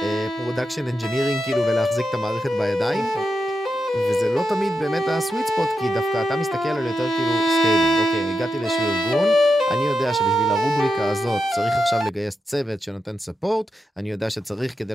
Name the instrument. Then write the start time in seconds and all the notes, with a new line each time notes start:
violin
Already playing: E4
1.03 E5
1.52 D5
1.98 C5
2.46 B4
2.94 A4
3.18 G4
3.65 C5
3.88 B4
4.36 A4
4.84 G4
5.33 A4
5.80 G4
6.51 F4
6.75 E4
8.66 E4 E5
9.13 D5
9.60 C5
10.07 A#4
10.56 A4
10.79 G4
11.28 G5
11.52 F5
12.01 A5